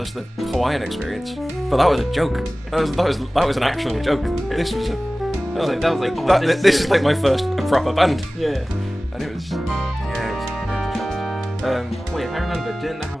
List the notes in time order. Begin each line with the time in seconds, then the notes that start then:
0.05 A2, kick, ride
0.38 G3 A3 B3 C4 E4, snare
0.53 E2 C4, kick, hi-hat pedal, ride
0.86 F#3 A3 C4 D4 E4, ride
1.01 D2 B3, kick, ride
1.36 D4
1.49 C2 F#4, kick, hi-hat pedal, ride
1.82 A4, ride
1.97 B1 B4, kick, snare, ride
2.30 G3 A3 B3 D4 F#4, kick
2.45 A1, hi-hat pedal, ride
2.78 G3 A3 B3 D4 F#4, snare, ride
2.93 G1, kick, ride
3.41 A1, kick, hi-hat pedal, ride
3.74 E4, ride
3.89 B1, kick, ride
3.93 D4
4.05 A1
4.21 F1 F3 A3 B3 D4 F4, kick
4.37 A1 G4, kick, hi-hat pedal, ride
4.71 A4, snare, ride
4.85 A#1 G#4, kick, ride
5.20 G4
5.33 D2 F3 G#3 A#3 D4 E4, kick, hi-hat pedal, ride
5.37 F4
5.66 E4, ride
5.81 A2 G3 B3 C4 D4 E4, kick, ride
5.85 F#4
6.13 E4, muted upright bass stroke, snare
6.30 B2 D4, kick, hi-hat pedal, ride
6.46 snare
6.62 C#4, snare
6.78 G2, kick, ride
6.82 C4
7.13 E4
7.26 F#2, kick, hi-hat pedal, ride
7.30 F#4
7.59 A3 B3 C4 D4 D#4 G4, snare
7.74 F2, kick, ride
7.78 D#4
8.07 snare
8.22 A2, kick, hi-hat pedal, ride
8.55 kick, ride
8.69 G2 G3 B3 D4 D#4 F4, kick, ride
9.03 muted upright bass stroke, kick
9.18 D#2, snare, hi-hat pedal
9.35 mid tom
9.51 A#3 C4 D4 D#4 F4, mid tom
9.67 C2 D#3 G3 C4 A#4 D#5 G5 C6, kick, crash
9.93 A5
10.00 D#3 G3 A#3 G4 D5 D#5 A#5
10.15 A#1, kick, hi-hat pedal, ride
10.47 ride
10.62 G1 A#3 D#4 G4 A#4 D5 G5, kick
10.94 A#3 D#4 G4 A#4 D5 G5, muted upright bass stroke, snare, ride
11.09 G2, hi-hat pedal
11.43 ride
11.58 F2 G#3 C4 D#4 G4 G#4 D#5, kick, ride
11.91 G#3 C4 D#4 F4 G#4 C5 F5, snare
12.06 D#2, kick, hi-hat pedal, ride
12.39 kick
12.54 A#2, kick, ride
12.86 muted upright bass stroke
13.02 F2, kick, hi-hat pedal, ride